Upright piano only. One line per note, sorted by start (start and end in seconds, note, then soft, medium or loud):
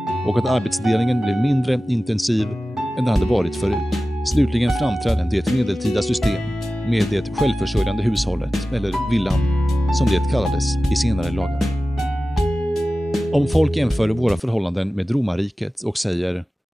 0.07 0.47 A5 medium
0.46 0.86 G#5 medium
0.84 1.21 F#5 medium
1.22 2.34 F#5 medium
2.77 3.76 A5 medium
3.73 4.65 G#5 medium
4.68 4.76 F#5 medium
4.75 4.83 G#5 medium
4.81 6.27 F#5 medium
6.22 6.96 E5 medium
7.38 8.50 G#5 medium
8.94 9.85 B5 medium
9.88 10.48 A5 medium
10.45 11.44 G#5 medium
11.41 12.00 F5 medium
11.98 12.34 F#5 medium
12.36 14.40 G#5 medium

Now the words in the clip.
och att arbetsdelningen blev mindre intensiv än den hade varit förut. Slutligen framträdde det medeltida system med det självförsörjande hushållet, eller villan, som det kallades i senare lagar. Om folk jämför våra förhållanden med romarriket och säger